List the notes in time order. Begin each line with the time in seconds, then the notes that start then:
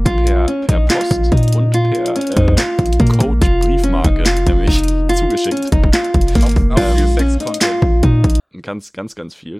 0.05 A#1 F4, kick, closed hi-hat
0.27 closed hi-hat
0.48 C#4, closed hi-hat
0.69 A#1 D#4, kick, closed hi-hat
0.90 F4, snare, clap, closed hi-hat
1.01 closed hi-hat
1.11 A#1, kick, closed hi-hat
1.32 A#2 D#4, kick, closed hi-hat
1.37 closed hi-hat
1.43 closed hi-hat
1.48 closed hi-hat
1.53 closed hi-hat
1.74 F4, closed hi-hat
1.95 closed hi-hat
2.06 closed hi-hat
2.16 C#4, closed hi-hat
2.21 closed hi-hat
2.27 closed hi-hat
2.32 closed hi-hat
2.36 F2 D#4, kick, closed hi-hat
2.48 kick
2.57 F4, snare, clap, closed hi-hat
2.79 A#1, kick, closed hi-hat
2.86 closed hi-hat
2.93 closed hi-hat
3.00 A#2 A#3, kick, closed hi-hat
3.07 closed hi-hat
3.14 closed hi-hat
3.20 A#1, kick, closed hi-hat
3.41 F1 F4, kick, closed hi-hat
3.63 closed hi-hat
3.83 C#4, closed hi-hat
4.04 F1 D#4, kick, closed hi-hat
4.26 F4, snare, clap, closed hi-hat
4.37 closed hi-hat
4.47 F1, kick, closed hi-hat
4.67 F1 D#4, kick, closed hi-hat
4.73 closed hi-hat
4.79 closed hi-hat
4.84 closed hi-hat
4.88 closed hi-hat
5.09 F4, closed hi-hat
5.30 closed hi-hat
5.37 closed hi-hat
5.44 closed hi-hat
5.51 C#4, closed hi-hat
5.57 closed hi-hat
5.62 closed hi-hat
5.67 closed hi-hat
5.72 F1 D#4, kick, closed hi-hat
5.84 kick
5.93 F4, snare, clap, closed hi-hat
6.04 closed hi-hat
6.14 F1, kick, closed hi-hat
6.21 closed hi-hat
6.28 closed hi-hat
6.35 G#1 A#3, kick, closed hi-hat
6.41 closed hi-hat
6.46 closed hi-hat
6.49 closed hi-hat
6.51 closed hi-hat
6.56 F1, kick, open hi-hat
6.77 A#1 F4, kick, closed hi-hat, crash
6.98 closed hi-hat
7.19 C#4, closed hi-hat
7.40 D#4, closed hi-hat
7.47 closed hi-hat
7.54 closed hi-hat
7.61 F4, snare, clap, closed hi-hat
7.82 A#1, kick
8.03 A#2 D#4, kick, closed hi-hat
8.24 A#1, kick, closed hi-hat
8.30 closed hi-hat
8.35 closed hi-hat